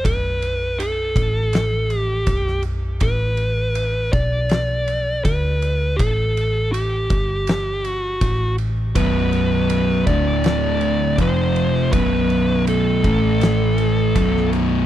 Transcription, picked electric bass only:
\new Staff \with { instrumentName = "Picked electric bass" } { \clef bass \time 4/4 \key b \minor \tempo 4 = 81 b,,,4. a,,4. b,,,4 | a,,4. b,,4. d,4 | a,,4. g,,4. a,,4 | b,,,4. d,,4. f,,4 |
b,,,4. a,,4. b,,,4 | }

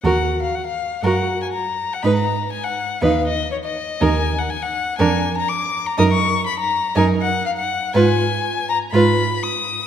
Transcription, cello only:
\new Staff \with { instrumentName = "Cello" } { \clef bass \time 4/4 \key ees \minor \tempo 4 = 121 ees,4 r4 ges,4 r4 | aes,4 r4 ees,4 r4 | ees,4 r4 f,4 r4 | ges,4 r4 ges,4 r4 |
aes,4 r4 aes,4 r4 | }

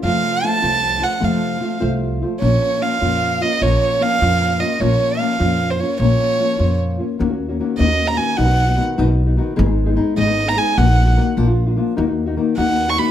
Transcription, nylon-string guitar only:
\new Staff \with { instrumentName = "Nylon-string guitar" } { \time 6/8 \key bes \minor \tempo 4. = 101 <f, c f a c' f'>4 <f a c' f'>8 <f, c f a c' f'>4 <f a c' f'>8 | <f, c f a c' f'>4 <f a c' f'>8 <f, c f a c' f'>4 <f a c' f'>8 | <bes, f bes des' f'>4 <f bes des' f'>8 <bes, f bes des' f'>4 <bes des' f'>8 | <bes, f bes des' f'>4 <f bes des' f'>8 <bes, f bes des' f'>4 <bes des' f'>8 |
<bes, f bes des' f'>4 <f bes des' f'>8 <bes, f bes des' f'>4 <bes des' f'>8 | <bes, f bes des' f'>4 <f bes des' f'>8 <bes, f bes des' f'>4 <bes des' f'>8 | \key ees \minor <ees bes des' ges'>16 <bes des' ges'>8 <bes des' ges'>16 <ees bes des' ges'>8 <ees bes des' ges'>16 <bes des' ges'>8 <bes des' ges'>16 <ees bes des' ges'>8 | <b, dis b dis' fis'>16 <b dis' fis'>8 <b dis' fis'>16 <dis b dis' fis'>8 <b, dis b dis' fis'>16 <b dis'>8 <b dis' fis'>16 <dis b dis' fis'>8 |
<aes, ees aes ces' ees' aes'>16 <aes ces' ees' aes'>8 <aes ces' ees' aes'>16 <aes ces' ees' aes'>8 <aes, ees aes ces' ees' aes'>16 <aes ces' ees' aes'>8 <aes ces' ees' aes'>16 <aes ces' ees' aes'>8 | <bes, ees bes ees' ges'>16 <bes ees' ges'>8 <bes ees' ges'>16 <ees bes ees' ges'>8 <bes, f bes d' f'>16 <bes d' f'>8 <bes d' f'>16 <f bes d' f'>8 | <ees bes ees' ges'>16 <bes ees' ges'>8 <bes ees' ges'>16 <ees bes ees' ges'>8 <ees bes ees' ges'>16 <bes ees' ges'>8 <bes ees' ges'>16 <ees bes ees' ges'>8 | }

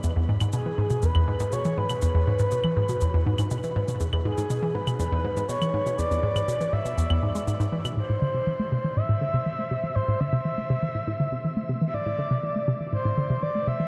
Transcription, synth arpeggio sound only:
\new Staff \with { instrumentName = "Synth arpeggio sound" } { \clef bass \time 4/4 \key e \mixolydian \tempo 4 = 121 e,16 e,16 gis,16 gis,16 b,16 e16 gis,16 b,16 e,16 e,16 gis,16 gis,16 b,16 e16 gis,16 b,16 | e,16 e,16 gis,16 gis,16 b,16 e16 gis,16 b,16 e,16 e,16 gis,16 gis,16 b,16 e16 gis,16 b,16 | e,16 e,16 gis,16 gis,16 b,16 e16 gis,16 b,16 e,16 e,16 gis,16 gis,16 b,16 e16 gis,16 b,16 | e,16 e,16 gis,16 gis,16 b,16 e16 gis,16 b,16 e,16 e,16 gis,16 gis16 gis,16 gis,16 e16 b,16 |
\key a \minor a,16 a,16 d16 c16 e16 a16 c16 e16 a,16 a,16 d16 c16 e16 a16 c16 e16 | a,16 a,16 d16 c16 e16 a16 c16 e16 a,16 a,16 d16 c16 e16 a16 c16 e16 | a,16 a,16 d16 c16 e16 a16 c16 e16 a,16 a,16 d16 c16 e16 a16 c16 e16 | }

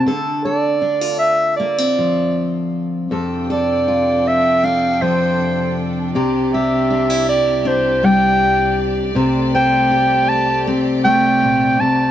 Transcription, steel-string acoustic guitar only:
\new Staff \with { instrumentName = "Steel-string acoustic guitar" } { \time 4/4 \key f \major \tempo 4 = 79 << { a'8 a'8 d'16 f'8. bes16 c'4.~ c'16 | a'8 a'8 f'4 d'2 | g'8 g'8 d'16 e'8. d'2 | c''8 c''8 g'4 c'2 | } \\ { d2~ d8 f4. | f,2~ f,8 f4. | c2~ c8 g4. | c2~ c8 a8 bes,8 c8 | } >> }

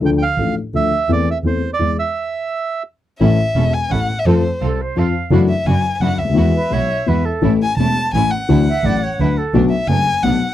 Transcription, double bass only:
\new Staff \with { instrumentName = "Double bass" } { \clef bass \time 3/4 \key a \minor \tempo 4 = 171 d,8 r8 a,,8 r8 d,8 r8 | e,8 r8 e,8 r8 e,8 r8 | r2. | \key a \major a,,8 r8 e,,8 r8 a,,8 r8 |
f,8 r8 c,8 r8 f,8 r8 | fis,,8 r8 fis,,8 r8 fis,,8 d,8 | e,8 r8 b,,8 r8 e,8 r8 | a,,8 r8 e,,8 r8 a,,8 r8 |
d,8 r8 a,,8 r8 d,8 r8 | b,,8 r8 fis,,8 r8 b,,8 r8 | }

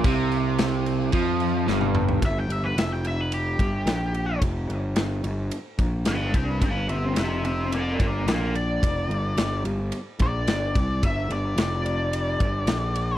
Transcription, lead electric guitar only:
\new Staff \with { instrumentName = "Lead electric guitar" } { \time 4/4 \key f \lydian \tempo 4 = 109 r1 | e''16 g''16 e''16 b'16 e''16 g''16 e''16 b'16 g'2 | r2. <b' g''>8 <b' g''>8 | <b' g''>8 <g' e''>8 <g' e''>8 <g' e''>8 <f' d''>8 <f' d''>8 <f' d''>8 d''8~ |
d''4. r4 d''4. | e''8 d''8 d''2. | }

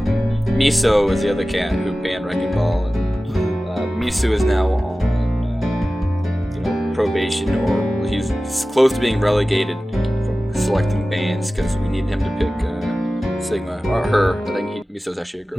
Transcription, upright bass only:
\new Staff \with { instrumentName = "Upright bass" } { \clef bass \time 4/4 \key d \phrygian \tempo 4 = 146 a,,2 e,8 e,4 cis,8 | d,2 a,,8 a,,4 d,8 | f,2 c,8 c,4 f,8 | bes,,2 f,8 f,4 bes,,8 |
e,2 a,,8 e,4 cis,8 | d,4. a,,16 r16 a,,8 a,,8 r4 | a,,4. a,,16 r16 aes,,8 ees,8 r4 | g,,4. d,16 r16 d,8 d,8 r4 |
ees,4. bes,,16 r16 aes,,8 ees,8 r4 | }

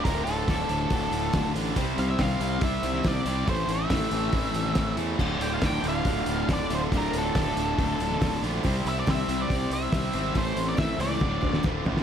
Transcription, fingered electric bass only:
\new Staff \with { instrumentName = "Fingered electric bass" } { \clef bass \time 4/4 \key d \minor \tempo 4 = 140 d,,8 d,,8 d,,8 d,,8 d,,8 d,,8 d,,8 a,,8 | c,8 c,8 c,8 c,8 c,8 c,8 c,8 c,8 | a,,8 a,,8 a,,8 a,,8 a,,8 a,,8 a,,8 e,8 | d,,8 d,,8 d,,8 d,,8 d,,8 d,,8 d,,8 d,,8 |
d,,8 d,,8 d,,8 d,,8 d,,8 d,,8 d,,8 bes,,8 | c,8 c,8 c,8 c,8 c,8 c,8 c,8 gis,,8 | a,,8 a,,8 a,,8 cis,8 d,,8 d,,8 d,,8 a,,8 | }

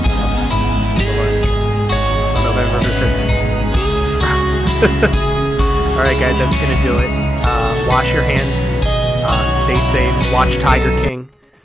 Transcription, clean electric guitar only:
\new Staff \with { instrumentName = "Clean electric guitar" } { \time 4/4 \key cis \minor \tempo 4 = 65 gis'8 e'8 dis'8 gis'8 fis'8 e'8 cis'8 dis'8 | gis'8 fis'8 e'8 gis'8 fis'8 e'8 cis'8 dis'8 | fis'8 dis'8 cis'8 gis'8 fis'8 e'8 cis'8 dis'8 | }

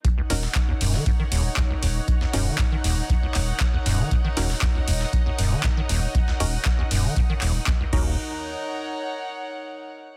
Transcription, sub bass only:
\new Staff \with { instrumentName = "Sub bass" } { \clef bass \time 4/4 \key ees \minor \tempo 4 = 118 r8 ees,,8 r8 ees,,8 r8 ees,,8 r8 ees,,8 | r8 ees,,8 r8 ees,,8 r8 ees,,8 r8 ees,,8 | r8 ees,,8 r8 ees,,8 r8 ees,,8 r8 ees,,8 | r8 ees,,8 r8 ees,,8 r8 ees,,8 r8 ees,,8 |
r1 | }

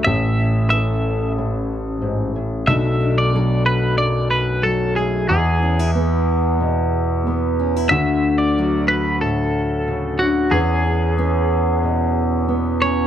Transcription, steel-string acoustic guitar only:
\new Staff \with { instrumentName = "Steel-string acoustic guitar" } { \time 4/4 \key e \mixolydian \tempo 4 = 92 << { cis'8 e'8 a'2. | <fis a d' a'>8 d'8 a'2~ a'8 a8 | e'8 cis'16 e'16 gis'2~ gis'8 cis'16 e'16 | a4 fis'2. |
cis'8 cis'8 cis'2~ cis'8 cis'8 | } \\ { a,4 e4 a,4 gis,8 a,8 | b,4 fis4 fis,4 fis4 | e4 b4 b,4 b4 | d4 fis4 a,4 cis8 d8 |
e4 b4 b,4 b4 | } >> }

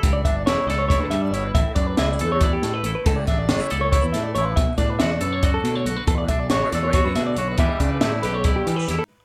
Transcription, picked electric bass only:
\new Staff \with { instrumentName = "Picked electric bass" } { \clef bass \time 7/8 \key a \mixolydian \tempo 4 = 139 cis,8 g,,8 e,,16 r16 cis,8. d,16 g,8 g,,8 | a,,16 r16 fis,8 cis,8 e,4 a,8 a,,16 r16 | cis,8 a,,8 fis,,16 r16 cis,8. e,16 a,8 a,,8 | b,,16 r16 a,8 e,8 fis,4 b,8 b,,16 r16 |
e,8 b,,8 a,,16 r16 e,8. fis,16 b,8 b,,8 | e,16 r16 cis8 a,8 b,,4 e8 e,16 r16 | }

